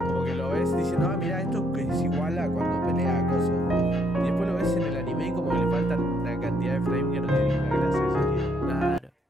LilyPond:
<<
  \new Staff \with { instrumentName = "Grand piano" } { \time 2/4 \key f \minor \tempo 4 = 67 bes'8 aes'16 f'16 g'4 | f'8. ees'16 f'16 g'16 aes'8 | ees''8 des''8 c''4 | bes'4 r8 aes'8 |
\key des \major c''8 bes'16 ges'16 aes'8. f'16 | }
  \new Staff \with { instrumentName = "Grand piano" } { \clef bass \time 2/4 \key f \minor <f,, f,>8 <f aes c'>8 <e,, e,>8 <g bes c'>8 | <f,, f,>8 <aes c'>8 <f,, f,>8 <aes c'>8 | <bes,, bes,>8 <f bes des'>8 <a,, a,>8 <f c' ees'>8 | <bes,, bes,>8 <f des'>8 <bes,, bes,>8 <f des'>8 |
\key des \major <des,, des,>8 <f des'>8 <des,, des,>8 <f des'>8 | }
>>